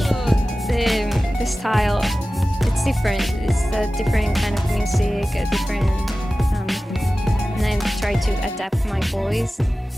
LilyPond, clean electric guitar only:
\new Staff \with { instrumentName = "Clean electric guitar" } { \time 4/4 \key fis \minor \tempo 4 = 139 fis''8 gis''8 gis''8. fis''16 gis''8. eis''16 fis''4 | gis''8. b''16 r8 a''8. gis''8 fis''16 eis''8 fis''8 | eis''8 gis''8 gis''8. fis''16 gis''8. eis''16 fis''4 | gis''8. b''16 r8 a''8 r8 gis''4. |
fis''8 gis''8 gis''8. fis''16 gis''8. eis''16 fis''4 | }